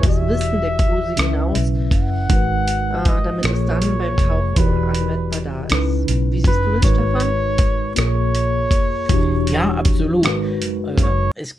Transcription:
<<
  \new Staff \with { instrumentName = "Flugelhorn" } { \time 6/8 \key gis \minor \tempo 4. = 53 e''2 r8 fis''8~ | fis''4 dis''8 cis''4. | b'4 r4. b'8 | cis''4. cis''4.~ |
cis''2 r8 cis''8 | }
  \new Staff \with { instrumentName = "Tine electric piano" } { \time 6/8 \key gis \minor <e e' fis' g' d''>4. <cis cis' e' b' e''>4. | <gis dis' fis' ais' b'>4. <ais eis' gis' ais' cis''>4. | <e e' fis' g' cis'' d''>4. <cis cis' dis' e' b'>4. | <gis dis' fis' ais' b'>4. <ais eis' gis' ais' cis''>4. |
<e d' e' fis' g'>4. <gis dis' fis' ais' b'>4. | }
  \new Staff \with { instrumentName = "Fingered electric bass" } { \clef bass \time 6/8 \key gis \minor e,,4. cis,8 b,,8 fis,,8 | gis,,4. ais,,4 eis,,8 | e,,4. cis,8 b,,8 fis,,8 | gis,,4. ais,,4 eis,,8 |
e,,4. gis,,8 fis,,8 fis,,8 | }
  \new DrumStaff \with { instrumentName = "Drums" } \drummode { \time 6/8 <hh bd>8 hh8 <hh bd>8 <hh ss>8 hh8 <hh bd>8 | <hh bd>8 hh8 <hh bd>8 <hh ss>8 hh8 <hh bd>8 | <hh bd>8 hh8 hh8 <hh ss>8 hh8 <hh bd>8 | <hh bd>8 hh8 <hh bd>8 <hh ss>8 hh8 <hh bd>8 |
<hh bd>8 hh8 <hh bd>8 <hh ss>8 hh8 <hh bd>8 | }
>>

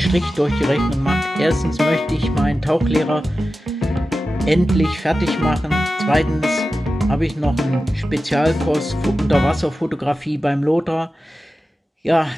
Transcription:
<<
  \new Staff \with { instrumentName = "Tenor saxophone" } { \time 4/4 \key ees \dorian \tempo 4 = 104 r16 aes'16 r16 bes'16 bes'16 aes'16 r16 ges'8. r8 ees'8 r8 | r1 | r16 aes'16 r16 bes'16 bes'16 aes'16 r16 ges'8. r8 ees'8 r8 | r1 |
ges'8 r2. r8 | }
  \new Staff \with { instrumentName = "Clean electric guitar" } { \time 4/4 \key ees \dorian r4 <bes des' ges' bes'>16 r4 r16 <bes des' ges' bes'>16 r8 <bes des' ges' bes'>16 r16 <bes des' ges' bes'>16 | r4 <ges c' f' bes'>16 r4 r16 <ges c' f' bes'>16 r16 <ges c' f' c''>16 <ges c' f' bes'>16 r8 | r4 <bes des' ges' bes'>16 r4 r16 <bes des' ges' bes'>16 r8 <bes des' ges' bes'>16 r16 <bes des' ges' bes'>16 | r4 <ges c' f' bes'>16 r4 r16 <ges c' f' bes'>16 r16 <ges c' f' c''>16 <ges c' f' bes'>16 r8 |
<ges des' ees' bes'>16 r2. r8. | }
  \new Staff \with { instrumentName = "Clean electric guitar" } { \clef bass \time 4/4 \key ees \dorian ges16 r8 aes16 r16 bes16 r16 ges16 r16 aes16 r16 bes16 bes16 r8 bes16 | aes16 r8 bes16 r16 c'16 r16 aes16 r16 bes16 r16 c'16 r8 aes16 aes16 | ges16 r8 aes16 r16 bes16 r16 ges16 r16 aes16 r16 bes16 bes16 r8 bes16 | aes16 r8 bes16 r16 c'16 r16 aes16 r16 bes16 r16 c'16 r8 aes16 aes16 |
ges8 r2. r8 | }
  \new Staff \with { instrumentName = "Fingered electric bass" } { \clef bass \time 4/4 \key ees \dorian ees,8 r16 des,16 r16 bes,,16 r16 ees,16 r8 des,8 r8 bes,,16 ges,,16 | aes,,16 aes,,16 r16 c,16 r8 aes,,8 r8 ees,8 r16 aes,,16 r16 des,16 | ees,8 r16 des,16 r16 bes,,16 r16 ees,16 r8 des,8 r8 bes,,16 ges,,16 | aes,,16 aes,,16 r16 c,16 r8 aes,,8 r8 ees,8 r16 aes,,16 bes,,16 des,16 |
ees,8 r2. r8 | }
  \new DrumStaff \with { instrumentName = "Drums" } \drummode { \time 4/4 <cymc bd>8 hh8 <hh sn>8 <hh bd>16 sn16 hh16 hh16 <hh bd>8 <hh sn>8 <hh sn>16 bd16 | <hh bd>8 hh16 bd16 <hh sn>8 <hh bd>16 sn16 hh16 hh16 <hh bd>16 bd16 <hh sn>8 <hh bd sn>8 | <hh bd>8 hh8 <hh sn>8 <hh bd>16 sn16 hh16 hh16 <hh bd>8 <hh sn>8 <hh sn>16 bd16 | <hh bd>8 hh16 bd16 <hh sn>8 <hh bd>8 <hh sn>16 <hh sn>16 hho16 <hh sn>16 <hh sn>8 <hh sn>16 sn16 |
<bd tomfh>4 r4 r4 r4 | }
>>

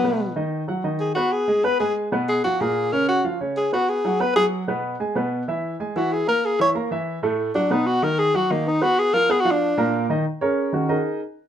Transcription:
<<
  \new Staff \with { instrumentName = "Tenor saxophone" } { \time 4/4 \key ces \lydian \tempo 4 = 188 b4 r2 gis'8 fis'8 | aes'4 ces''8 aes'8 r4 aes'8 ges'8 | aes'4 bes'8 ges'8 r4 aes'8 ges'8 | aes'4 b'8 aes'8 r2 |
r2 r8 ges'8 gis'8 bes'8 | aes'8 des''8 r2 r8 d'8 | dis'8 fis'8 ais'8 aes'8 fis'8 ais8 dis'8 fis'8 | aes'8 bes'8 \tuplet 3/2 { aes'8 ges'8 d'8~ } d'4 r4 |
r1 | }
  \new Staff \with { instrumentName = "Upright piano" } { \time 4/4 \key ces \lydian << { <b, b b'>4 <dis dis' dis''>4 <fis fis' fis''>8 <dis dis' dis''>4 <b b' b''>8~ | <b b' b''>8 <aes aes' aes''>8 <ces' ces'' ces'''>8 <aes aes' aes''>4 <ces ces' ces''>4 <f f' f''>8 | <bes, bes bes'>4 <des des' des''>4 <f f' f''>8 <des des' des''>4 <ces' ces'' ces'''>8~ | <ces' ces'' ces'''>8 <fis fis' fis''>8 <b b' b''>8 <fis fis' fis''>4 <b, b b'>4 <aes aes' aes''>8 |
<b, b b'>4 <e e' e''>4 <gis gis' gis''>8 <e e' e''>4 <bes bes' bes''>8~ | <bes bes' bes''>8 <fes fes' fes''>8 <bes bes' bes''>8 <fes fes' fes''>4 <a, a a'>4 <ges ges' ges''>8 | <b, b b'>4 <dis dis' dis''>4 <fis fis' fis''>8 <dis dis' dis''>4 <b b' b''>8~ | <b b' b''>8 <f f' f''>8 <ces' ces'' ces'''>8 <f f' f''>4 <bes, bes bes'>4 <ees ees' ees''>8 |
r8 <des' aes' bes' des''>4. <ees' aes' bes' ees''>4 r4 | } \\ { r1 | r1 | r1 | r1 |
r1 | r1 | r1 | r1 |
r4. <ees des' ges'>8 r2 | } >> }
>>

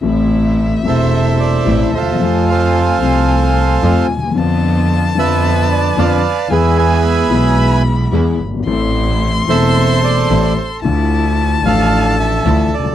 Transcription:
<<
  \new Staff \with { instrumentName = "Violin" } { \time 4/4 \key a \minor \tempo 4 = 111 e''1 | gis''1 | a''1 | gis''4 b''2~ b''8 r8 |
c'''1 | a''1 | }
  \new Staff \with { instrumentName = "Bandoneon" } { \time 4/4 \key a \minor << { r4. e''4 d''4 c''8~ | c''8 f''2. r8 | r4. e''4 d''8 f''4 | e''8 gis''2 r4. |
r4. e''4 d''4 c''8 | r4. f''4 e''4 d''8 | } \\ { r4. <a' c''>4 a'4 <f' a'>8~ | <f' a'>8 <a' c''>2. r8 | r4. b'4. <b' d''>4 | <gis' b'>8 <b' e''>2 r4. |
r4. <a' c''>4 a'4. | r4. a'4 a'4. | } >> }
  \new Staff \with { instrumentName = "String section" } { \time 4/4 \key a \minor <a c' e'>4. <a c' e'>4. <a c' e'>8 r8 | <a c' f'>4. <a c' f'>4. <a c' f'>8 r8 | <b d' f'>4. <b d' f'>4. <b d' f'>8 r8 | <gis b e'>4. <gis b e'>4. <gis b e'>8 r8 |
<a c' e'>4. <a c' e'>4. <a c' e'>8 r8 | <d' e'>4. <e d'>4. <f d' e'>8 r8 | }
  \new Staff \with { instrumentName = "Upright piano" } { \clef bass \time 4/4 \key a \minor <a,, a, c e a e'>4. <e,, e, c e a e'>4. <a,, a, c e a e'>8 r32 d,32 dis,32 e,32 | <f, c f a f'>4. <c, c f a f'>4. <f, c f a f'>8 r32 d,32 dis,32 e,32 | <f, d f b f'>4. <f, d f b f'>4. <f, d f b f'>8 r8 | <e, e gis b gis'>4. <b,, b, e gis b gis'>4. <e, e gis b gis'>8 r32 fis,,32 g,,32 gis,,32 |
<a,, a, e a c' a'>4. <e,, e, e a c' a'>4. <a,, a, e a c' a'>8 r8 | <d, d a d' e' f'>4. <a,, a, f a d' f''>4. <d, d e a d' f'>8 r32 cis,32 d,32 r32 | }
  \new Staff \with { instrumentName = "Double bass" } { \clef bass \time 4/4 \key a \minor a,,4. e,,4. a,,8 dis,8 | f,4. c,4. f,8 dis,8 | f,4. f,4. f,8 r8 | e,4. b,,4. e,8 g,,8 |
a,,4. e,,4. a,,8 r8 | d,4. a,,4. d,8 d,8 | }
>>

